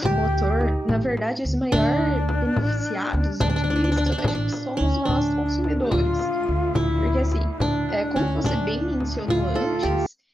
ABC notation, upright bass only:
X:1
M:6/8
L:1/16
Q:3/8=72
K:none
V:1 name="Upright bass" clef=bass
D,,6 A,,,2 z2 D,, z | D,,6 A,,,2 z2 D,, z | D,,6 A,,,2 z2 D,, z | D,,6 D,,2 z2 D,,2 |
D,,6 D,,2 z2 D,,2 | D,,6 D,,2 z2 D,,2 |]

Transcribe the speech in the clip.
o motor, na verdade, os maiores beneficiados em tudo isso, acho que somos nós consumidores. Porque assim, é, como você bem mencionou antes,